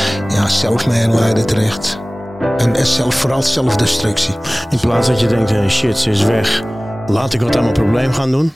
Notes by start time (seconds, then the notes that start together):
Already playing: G1 G2 G4 C5 E5
1.13 G1 G2 B3 F4 G4 A4 D5
1.23 E5
2.40 C2 C3 C4 E4 G4 B4 D5
3.66 E2 E3 D4 E4 G#4 B4 E5
4.92 C2 C3 B3 G4 A4 B4 E5
4.99 C4
6.20 A1 A2 C#4 F4 G4 A4 D5
6.29 E5
7.47 D2 D3 D4 E4 A4 C5 E5
7.54 F4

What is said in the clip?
ja, zelfmedelijden terecht. En, en zelf, vooral zelfdestructie. In plaats dat je denkt, hey, shit, ze is weg. Laat ik wat aan mijn probleem gaan doen.